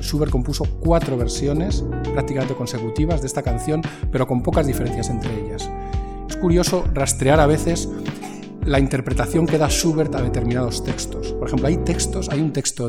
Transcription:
Already playing: upright bass F#1, upright piano E3 F#3 A#3 C#4 F#4
0.15 shaker
0.28 kick, closed hi-hat, shaker
0.49 shaker
0.64 kick, closed hi-hat
0.85 kick, shaker
1.00 upright piano E4, snare, closed hi-hat, shaker
1.19 upright piano A#3 F#4, kick, shaker
1.35 upright bass A#1, closed hi-hat
1.55 upright piano C#4 A#4, shaker
1.64 upright piano D3 F#3
1.70 upright bass B1, upright piano A3, kick, closed hi-hat
1.75 upright piano C#4 E4
1.92 clean electric guitar F#4
2.04 clean electric guitar A4, closed hi-hat
2.41 clean electric guitar B4, snare, closed hi-hat
2.77 clean electric guitar A4, closed hi-hat
2.98 kick
3.11 kick, closed hi-hat
3.47 upright bass A1, clean electric guitar F#4, kick, closed hi-hat
3.83 snare, closed hi-hat
4.03 kick
4.17 closed hi-hat
4.38 upright bass F#1
4.46 upright piano D#3 G3
4.53 upright bass F1, upright piano A3, kick, closed hi-hat
4.58 upright piano C4 F4
4.75 clean electric guitar D#4
4.86 upright bass F1, clean electric guitar G4, closed hi-hat
5.23 clean electric guitar A4, snare, closed hi-hat
5.60 clean electric guitar G4, closed hi-hat
5.93 kick, closed hi-hat
6.29 clean electric guitar D#4, closed hi-hat
6.50 kick
6.66 snare, closed hi-hat
6.85 kick
7.00 upright bass F1, closed hi-hat
7.29 upright piano D3 G3
7.35 upright bass G1, upright piano A3, kick, closed hi-hat
7.40 upright piano B3 E4
7.69 closed hi-hat
8.06 snare, closed hi-hat
8.43 closed hi-hat
8.62 kick
8.75 kick, closed hi-hat
9.11 upright bass F#1, upright piano C#4 A4, kick, closed hi-hat
9.33 upright piano D4 B4
9.48 upright piano E4 C#5, snare, closed hi-hat
9.68 upright piano F#4 D5, kick
9.82 upright piano D4 B4, closed hi-hat
10.03 upright bass E1, upright piano C#4 A4
10.11 upright piano E3 F#3
10.17 upright bass F#1, upright piano A3, closed hi-hat
10.22 upright piano C4 F#4
10.51 upright bass F#1, closed hi-hat
10.88 upright piano E4 C5, snare, closed hi-hat
11.10 upright piano C4 A4
11.24 upright piano A3 F#4, closed hi-hat
11.45 upright piano E4
11.52 upright piano D#3
11.56 upright bass B1, upright piano G3 A3, closed hi-hat
11.63 upright piano B3
11.67 upright piano E4
11.74 upright piano F#4
11.94 closed hi-hat
12.31 snare, closed hi-hat

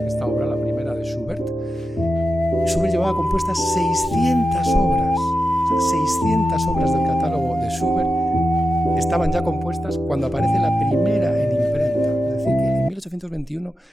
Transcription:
Already playing: grand piano A2 D4 E4 G4 C5, flute D5
0.25 grand piano D4 E4 G4 C5
1.39 grand piano D4 E4 G4 C5
1.96 grand piano E2, flute E5
2.51 grand piano D4 F#4 G4 B4
3.04 flute B5
3.57 grand piano D4 F#4 G4 B4, flute A5
4.10 grand piano E2, flute G5
4.65 grand piano C4 E4 A4 C5
5.17 flute B5
5.70 grand piano C4 E4 A4 C5
6.22 grand piano E2, flute A5
6.74 grand piano C4 D#4 G4 C5, flute G5
7.26 flute F5
7.80 grand piano C4 D#4 G4 C5, flute F#5
8.33 grand piano E2
8.85 grand piano D4 E4 G4 B4
9.87 grand piano D4 E4 G4 B4
10.38 grand piano A1, flute G5
10.91 grand piano C4 E4 G4 C5, flute D5
11.95 grand piano C4 E4 G4 C5
12.45 grand piano C2, flute E5

